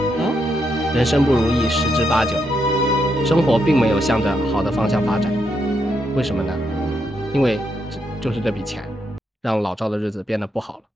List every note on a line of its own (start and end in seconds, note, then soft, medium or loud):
0.00 0.10 G#1 medium
0.00 0.11 G#2 medium
0.00 0.13 B3 medium
0.00 0.13 D#4 medium
0.00 0.13 B4 loud
0.00 0.14 B5 loud
0.13 2.42 D#2 medium
0.13 2.42 D#3 medium
0.13 2.46 A#3 medium
0.13 2.42 D#4 medium
0.13 1.34 G4 medium
0.13 1.33 G5 loud
1.36 2.46 D#5 medium
1.36 2.46 D#6 loud
2.45 4.67 C#2 medium
2.45 4.67 C#3 medium
2.45 3.17 G3 medium
2.45 3.16 D#4 medium
2.45 3.18 B4 loud
2.45 3.17 B5 loud
3.18 4.68 G3 medium
3.18 4.68 D#4 medium
3.18 4.71 A#4 medium
3.18 4.71 A#5 medium
4.70 5.47 B1 medium
4.70 5.48 B2 medium
4.70 5.46 G#3 medium
4.70 5.45 D#4 medium
4.70 5.46 D#4 medium
4.70 5.47 D#5 medium
5.47 6.26 C#2 medium
5.47 6.26 C#3 medium
5.47 6.27 G#3 medium
5.47 6.29 A#3 medium
5.47 5.87 F#4 medium
5.47 5.88 F#5 medium
5.87 6.27 E4 medium
5.87 6.28 E5 medium
6.27 7.12 D#2 medium
6.27 7.12 D#3 medium
6.27 6.70 G3 medium
6.27 7.13 C#4 medium
6.27 6.68 D#4 medium
6.27 6.69 D#5 medium
6.69 7.12 E3 medium
6.69 7.11 G4 medium
6.69 7.12 G5 medium
7.12 9.18 G#1 soft
7.12 9.18 G#2 soft
7.12 7.99 D#3 soft
7.12 7.99 B3 soft
7.12 7.98 G4 medium
7.12 7.99 G5 medium
8.00 9.18 D#3 soft
8.00 9.18 B3 medium
8.00 8.85 G#4 soft
8.00 8.88 G#5 medium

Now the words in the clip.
嗯，人生不如意十之八九，生活并没有向着好的方向发展。为什么呢？因为这就是这笔钱，让老赵的日子变得不好了。